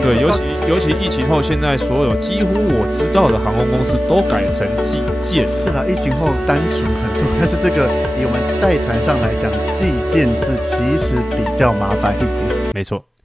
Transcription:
Already playing: D2 D3 A3 D4 E4 F#4 C#5
0.02 A4, closed hi-hat
0.17 D5, closed hi-hat
0.32 F#4 A4, kick, closed hi-hat
0.62 A3 F#5, closed hi-hat
0.76 D5, closed hi-hat
0.91 A4 C#5, kick, cross-stick, closed hi-hat
1.06 C#5
1.21 A3 A4, closed hi-hat
1.36 closed hi-hat
1.50 B1 A3 B3 D4 A4, kick, closed hi-hat
1.80 D4 B4, closed hi-hat
1.96 closed hi-hat
2.10 A3 D5, kick, closed hi-hat
2.40 F#5, closed hi-hat
2.55 A5, closed hi-hat
2.69 F#4, kick, closed hi-hat
2.99 A3 A4, closed hi-hat
3.14 D5, closed hi-hat
3.29 A4, kick, cross-stick, closed hi-hat
3.59 A3 B4, closed hi-hat
3.74 closed hi-hat
3.89 D4 D5, kick, closed hi-hat
4.18 F#5, closed hi-hat
4.33 A5, closed hi-hat
4.48 A3, kick, closed hi-hat
4.78 F#4 A4, closed hi-hat
4.93 D5, closed hi-hat
5.08 A3 A4, kick, closed hi-hat
5.37 D4 B4, closed hi-hat
5.52 closed hi-hat
5.67 A3 D5, kick, cross-stick, closed hi-hat
5.97 F#5, closed hi-hat
6.11 A5, closed hi-hat
6.26 D2 D3 E4 F#4 C#5, kick, closed hi-hat
6.56 A3 A4, closed hi-hat
6.71 D5, closed hi-hat
6.86 A4, kick, closed hi-hat
7.15 A3 C#5, closed hi-hat
7.30 closed hi-hat
7.45 D4 D5, kick, closed hi-hat
7.75 F#5, closed hi-hat
7.90 A5, closed hi-hat
8.04 A3, kick, cross-stick, closed hi-hat
8.34 F#4 A4, closed hi-hat
8.49 D5, closed hi-hat
8.64 A3 A4, kick, closed hi-hat
8.93 D4 C#5, closed hi-hat
9.09 closed hi-hat
9.23 A3 D5, kick, closed hi-hat
9.53 F#5, closed hi-hat
9.68 A5, closed hi-hat
9.83 F#4, kick, closed hi-hat
10.12 D4 A4, closed hi-hat
10.28 closed hi-hat
10.42 C#5, kick, cross-stick, closed hi-hat
10.57 D5
10.72 F#4 F#5, closed hi-hat
10.87 closed hi-hat
11.01 B1 A3 B3 D4 D5, kick, closed hi-hat
11.16 A5
11.31 D4 F#5, closed hi-hat
11.46 A5, closed hi-hat
11.61 B4, kick, closed hi-hat
11.91 A4, closed hi-hat
12.05 D5, closed hi-hat
12.20 F#4 A4, kick, closed hi-hat
12.49 A3 B4, closed hi-hat
12.65 closed hi-hat

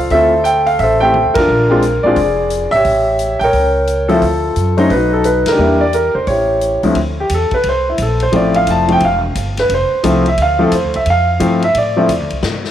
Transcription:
Already playing: A4 C5 F5
0.10 D2 A3 C4 E4 F4 C5 E5, kick, open hi-hat
0.15 A4
0.44 G5, closed hi-hat
0.66 F5, open hi-hat
0.79 A1 E5, kick, open hi-hat
0.83 A4 C5
1.00 A3 C4 E4 G4 E5 G5
1.05 C5
1.14 high tom
1.25 D2
1.34 F2 D4 A#4, kick, ride
1.38 F4
1.48 A#1
1.70 G#3 C4 D4 F4
1.82 closed hi-hat
2.03 A1 G#3 C4 D4 F4 G#4 D5
2.16 F1, kick, open hi-hat
2.50 closed hi-hat
2.71 G#1 E5, open hi-hat
2.76 G4 C#5
2.85 A1, kick, open hi-hat
3.19 closed hi-hat
3.39 A#1 G5, open hi-hat
3.44 A#4 C#5
3.53 C#2, kick, open hi-hat
3.87 closed hi-hat
4.08 F3 A3 C4 E4 A4, open hi-hat
4.13 F4
4.22 D2, kick, open hi-hat
4.56 F#2, closed hi-hat
4.77 F#3 A3 C#4 D#4 C5, open hi-hat
4.90 B1 B4, kick, open hi-hat
4.94 D#4 F#4
5.13 A4
5.24 B4, closed hi-hat
5.46 B2 A#4, snare, ride
5.51 D4 G4
5.58 E2 G3 A#3 D4 E4
5.81 D5
5.93 A#4, closed hi-hat
6.15 E2 C5
6.27 A1 E4 G4 C#5, kick, open hi-hat
6.61 closed hi-hat
6.83 C#2 D2 F3 A3 C4 E4, open hi-hat
6.95 D2, kick, ride
7.20 G4
7.29 E2, kick, hi-hat pedal, ride
7.34 A4
7.51 B4, muted upright bass stroke, kick, ride
7.63 C2, kick, ride
7.69 C5
7.89 E4
7.98 A#1, kick, hi-hat pedal, ride
8.02 A4
8.20 C5, ride
8.32 A1 F3 A3 C4 E4 D5, kick, ride
8.54 F5, ride
8.67 F1 A5, kick, hi-hat pedal, ride
8.88 F3 A3 C4 E4 G5, ride
9.00 E1, kick, ride
9.05 F5
9.35 G1, kick, hi-hat pedal, ride
9.57 B4, snare, ride
9.69 F1, kick, ride
9.74 C5
9.92 muted upright bass stroke
10.03 C2 F3 A3 C4 E4, kick, hi-hat pedal, ride
10.26 E5, ride
10.38 D2, kick, ride
10.42 F5
10.59 F3 A3 C4 E4 A4
10.72 E2 C5, kick, hi-hat pedal, ride
10.84 D2
10.94 C2 E5, ride
11.06 F2, kick, ride
11.10 F5
11.40 G2 F3 A3 C4 E4, kick, hi-hat pedal, ride
11.62 E5, ride
11.74 A2 D5, kick, ride
11.97 F3 A3 C4 E4
12.09 E2, kick, hi-hat pedal, ride
12.20 D2
12.30 C2, ride
12.43 G2, snare
12.64 snare

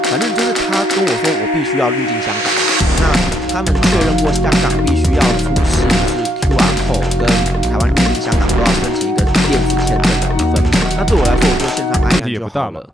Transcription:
Already playing: D#4 F#4 F5, riser
0.04 snare, closed hi-hat
0.22 snare, closed hi-hat
0.39 snare, closed hi-hat
0.56 snare, closed hi-hat
0.73 snare, closed hi-hat
0.91 snare, closed hi-hat
1.08 snare, closed hi-hat
1.25 snare, closed hi-hat
2.11 reverse cymbal
2.46 snare
2.57 snare
2.69 snare
2.80 D#1 D#4 F#4 F5, kick, closed hi-hat, crash, impact
2.89 snare
2.98 D#1, kick, closed hi-hat
3.06 cross-stick
3.15 snare, closed hi-hat
3.32 snare, closed hi-hat, open hi-hat
3.41 snare
3.49 closed hi-hat
3.67 F#1, kick, closed hi-hat
3.75 cross-stick, snare
3.84 snare, closed hi-hat
3.92 cross-stick
4.01 F1, snare, closed hi-hat, open hi-hat
4.10 snare
4.18 closed hi-hat
4.27 snare
4.35 closed hi-hat
4.44 cross-stick
4.53 snare, closed hi-hat, open hi-hat
4.61 closed hi-hat
4.70 closed hi-hat, open hi-hat
4.79 cross-stick
4.87 D#2, closed hi-hat
5.04 kick, closed hi-hat
5.13 snare
5.22 D#1, snare, closed hi-hat
5.30 cross-stick, snare
5.39 closed hi-hat, open hi-hat
5.56 D#1, kick, closed hi-hat
5.65 snare
5.73 D#1, kick, closed hi-hat
5.82 cross-stick
5.91 snare, closed hi-hat
6.08 snare, closed hi-hat, open hi-hat
6.17 snare
6.25 closed hi-hat
6.42 F#1, kick, closed hi-hat
6.51 cross-stick, snare
6.60 snare, closed hi-hat
6.68 cross-stick
6.77 F1, snare, closed hi-hat, open hi-hat
6.86 snare
6.94 closed hi-hat
7.03 snare
7.11 closed hi-hat
7.20 cross-stick
7.29 snare, closed hi-hat, open hi-hat
7.37 closed hi-hat
7.46 closed hi-hat, open hi-hat
7.54 cross-stick
7.63 A#1, closed hi-hat
7.80 kick, closed hi-hat
7.98 A#1, snare, closed hi-hat
8.06 cross-stick, snare
8.15 closed hi-hat, open hi-hat
8.23 snare
8.32 D#1 F#5, kick, closed hi-hat
8.41 snare
8.49 D#1, kick, closed hi-hat
8.58 cross-stick
8.67 snare, closed hi-hat
8.84 snare, closed hi-hat, open hi-hat
8.92 snare
9.01 closed hi-hat
9.18 F#1, kick, closed hi-hat
9.27 cross-stick, snare
9.35 snare, closed hi-hat
9.44 cross-stick
9.53 F1, snare, closed hi-hat, open hi-hat
9.61 snare
9.70 closed hi-hat
9.79 snare
9.87 closed hi-hat
9.96 cross-stick
10.04 snare, closed hi-hat, open hi-hat
10.13 closed hi-hat
10.22 closed hi-hat, open hi-hat
10.30 cross-stick
10.39 D#2, closed hi-hat
10.56 kick, closed hi-hat
10.65 snare
10.73 D#1, snare, closed hi-hat
10.82 cross-stick, snare
10.91 closed hi-hat, open hi-hat
11.08 D#1, kick, closed hi-hat
11.17 snare
11.25 D#1, kick, closed hi-hat
11.34 cross-stick
11.42 snare, closed hi-hat
11.60 snare, closed hi-hat, open hi-hat
11.64 snare, closed hi-hat
11.68 snare, closed hi-hat
11.77 closed hi-hat
11.94 F#1, kick, closed hi-hat
12.03 cross-stick
12.11 snare, closed hi-hat

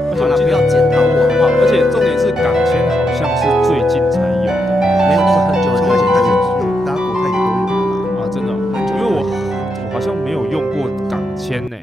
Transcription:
Already playing: D2 A3 D4 F#4 A4 B4 D5 F#5
0.15 D2 B4
0.54 A2 D5 F#5
0.92 B3 C5 E5
1.30 E4 B4 D5
1.47 A4 C5
1.66 B3 G4 B4
2.01 A3 B4 D5
2.36 E2 B4 D5 F#5
2.54 C5 E5
2.72 B2 B4 D5
2.90 C5 E5
3.07 B3 D5 F#5
3.24 F#5 A5
3.41 E4 G#4 E5 G#5
3.79 B3 B4
4.13 F#3 C5
4.47 B1 D5 F#5
4.81 F#2 E5 G5
4.99 F#5 A5
5.18 A3 G5 B5
5.53 F#4 B4 F#5 A5
5.89 A3 A5 C6
6.07 G5 B5
6.25 F#3 F#5 B5
6.61 B1 F#4
6.96 F#3 B5 D6
7.14 A5 C6
7.33 D4 E4 G5 B5
7.67 B1 G4 B5 D6
8.04 G3 B4
8.40 D4 F#4 A4
8.74 C2 G4 G5 A#5
9.13 G2
9.32 D5 F#5
9.51 C4 C5 E5
9.70 A4 C5
9.91 E4 G4 A#4 D5
10.33 C4
10.51 A4 C5
10.71 G3 C5 E5
11.11 D2 F#4 A4 D5
11.54 A2

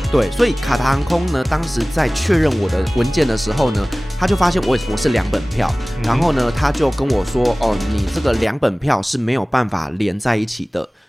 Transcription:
Already playing: F#1 C#4 E4 F#4 G#4
0.00 A3 C#4 E4, closed hi-hat
0.04 F#4 G#4 C#5, kick, closed hi-hat
0.13 snare
0.22 closed hi-hat
0.39 A4, snare, closed hi-hat
0.57 G#4, closed hi-hat
0.63 A3 C#4 E4, snare
0.68 F#4 G#4
0.75 closed hi-hat
0.84 snare
0.92 C#2, kick, snare, closed hi-hat
1.01 snare
1.10 snare, closed hi-hat
1.28 F#4, closed hi-hat
1.42 F#1 A3 C#4 E4, kick, closed hi-hat
1.47 F#4 G#4
1.54 closed hi-hat
1.63 snare, closed hi-hat
1.80 snare, closed hi-hat
1.90 closed hi-hat
1.98 snare, closed hi-hat
2.05 A3 C#4 E4, snare, closed hi-hat
2.09 F#4 G#4
2.16 F#2, closed hi-hat
2.25 snare
2.34 kick, closed hi-hat, open hi-hat
2.43 snare
2.51 snare, closed hi-hat
2.60 snare
2.67 C#2 A3 C#4 E4 F#4 G#4, closed hi-hat
2.84 D1 A3 B3 D4 G#4, kick, closed hi-hat
2.88 F#4 B4
2.96 snare
3.04 closed hi-hat
3.22 snare, closed hi-hat
3.39 closed hi-hat
3.46 A3 B3 D4
3.50 F#4 A4, snare
3.57 A4, closed hi-hat
3.66 snare
3.75 D1, kick, snare, closed hi-hat
3.84 snare
3.92 snare, closed hi-hat
4.10 closed hi-hat
4.25 A3 B3 D4 C#5, kick, closed hi-hat
4.30 F#4 A4
4.38 closed hi-hat
4.45 snare, closed hi-hat
4.63 B4, snare, closed hi-hat
4.71 closed hi-hat
4.81 snare, closed hi-hat
4.87 A3 B3 D4, closed hi-hat
4.91 F#4 A4
4.98 F#4, closed hi-hat
5.07 snare
5.16 A1, kick, snare, closed hi-hat
5.25 snare
5.34 snare, closed hi-hat
5.51 D1, closed hi-hat
5.60 snare
5.66 A3 B3 D4, kick, closed hi-hat
5.70 F#4 A4
5.79 snare
5.86 closed hi-hat
6.04 snare, closed hi-hat
6.22 snare, closed hi-hat
6.28 A3 B3 D4, snare
6.33 F#4 A4
6.39 snare, closed hi-hat
6.49 snare
6.57 A1, kick, closed hi-hat
6.66 snare
6.74 snare, closed hi-hat
6.92 closed hi-hat
7.07 D1 A3 B3 D4, kick, closed hi-hat
7.12 F#4 A4
7.19 closed hi-hat
7.27 snare, closed hi-hat
7.45 snare, closed hi-hat
7.54 closed hi-hat
7.63 snare, closed hi-hat
7.69 A3 B3 D4, snare, closed hi-hat
7.74 F#4 A4
7.80 D2, snare, closed hi-hat
7.90 snare
7.98 kick, snare, closed hi-hat
8.07 snare, closed hi-hat
8.16 snare, closed hi-hat
8.25 kick, snare, closed hi-hat
8.32 A3 B3 D4 F#4 A4, snare, closed hi-hat
8.38 snare, closed hi-hat
8.43 A1, snare, closed hi-hat

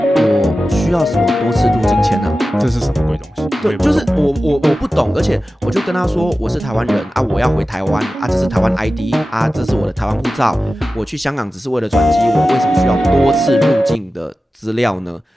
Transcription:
Already playing: C#3 F#3 D#4
0.01 C#4 C#5
0.15 D#3 D#4, snare, closed hi-hat
0.29 F4 A#4, muted clean electric guitar stroke
0.43 D#2 F#3 D#4 F4 D#5, closed hi-hat
0.57 F#1 D#4
0.71 G#1 B2 G#3 A#4, kick, closed hi-hat
0.99 G#3 B3 F4 A#4 D#5, muted clean electric guitar stroke, closed hi-hat
1.13 G#1 B3 F5, closed hi-hat
1.28 snare, closed hi-hat
1.41 B3
1.55 G#1 F#5, muted clean electric guitar stroke, kick, closed hi-hat
1.69 G#3
1.83 G#2 G#5, muted clean electric guitar stroke, kick, closed hi-hat
1.98 G#1
2.11 G#3, closed hi-hat
2.25 D#2 B3
2.39 C#4, snare, closed hi-hat
2.53 G#2, muted clean electric guitar stroke
2.68 kick, closed hi-hat
2.81 C#2 F4, kick, closed hi-hat
2.95 D#2 D#4, kick, closed hi-hat
3.24 muted clean electric guitar stroke, closed hi-hat
3.38 D#2 C#4, closed hi-hat
3.51 snare, closed hi-hat
3.66 C#4
3.79 F#2, muted clean electric guitar stroke, kick, closed hi-hat
3.94 A#3
4.07 F#2, muted clean electric guitar stroke, kick, closed hi-hat
4.36 A#3, kick, closed hi-hat
4.50 C#4
4.63 D#3 D#4, snare, closed hi-hat
4.77 muted clean electric guitar stroke
4.92 D#2, closed hi-hat
5.05 F#1 D#4
5.20 G#1 G#3, kick, closed hi-hat
5.48 muted clean electric guitar stroke, closed hi-hat
5.62 G#1 B3, closed hi-hat
5.76 snare, closed hi-hat
5.90 B3
6.04 G#1, muted clean electric guitar stroke, kick, closed hi-hat
6.18 G#3
6.32 muted clean electric guitar stroke, kick, closed hi-hat
6.46 B1
6.60 G#3, closed hi-hat
6.74 B1 B3
6.88 G#2 C#4, snare, closed hi-hat
7.02 muted clean electric guitar stroke
7.16 G#1, closed hi-hat
7.30 C#2 F4, kick
7.44 D#2 D#4, kick, closed hi-hat
7.72 muted clean electric guitar stroke, closed hi-hat
7.86 D#2 C#4, closed hi-hat
8.01 snare, closed hi-hat
8.14 C#4
8.28 F#2, muted clean electric guitar stroke, kick, closed hi-hat
8.42 A#3
8.56 F#2, muted clean electric guitar stroke, kick, closed hi-hat
8.84 A#3, kick, closed hi-hat
8.98 C#4
9.12 D#3 D#4, snare, closed hi-hat
9.27 muted clean electric guitar stroke
9.41 D#2, closed hi-hat
9.54 F#1 D#4
9.68 G#1 G#3, kick, closed hi-hat
9.96 muted clean electric guitar stroke, kick, closed hi-hat
10.10 G#1 B3, closed hi-hat
10.24 snare, closed hi-hat
10.38 B3
10.52 G#1, muted clean electric guitar stroke, kick, closed hi-hat
10.67 G#3
10.81 kick, snare
11.92 D#2 C#3 F#3 D#4 F5, kick, closed hi-hat, crash
12.06 F#3 C#4 D#4 F4 A#4
12.21 muted clean electric guitar stroke, closed hi-hat
12.35 D#2 C#4 F#5
12.49 F#3 C#4 D#4 F4 A#4, snare, closed hi-hat
12.63 C#4
12.77 F#2 F#5, muted clean electric guitar stroke, kick, closed hi-hat
12.90 F#3 A#3 C#4 D#4 F4 A#4
13.05 F#2 F5, muted clean electric guitar stroke, kick, closed hi-hat
13.33 A#3, closed hi-hat
13.47 C#4 C#5
13.61 D#3 D#4, snare, closed hi-hat
13.74 F4 A#4, muted clean electric guitar stroke
13.89 D#2 F#3 C#4 D#4 F4 C#5, closed hi-hat

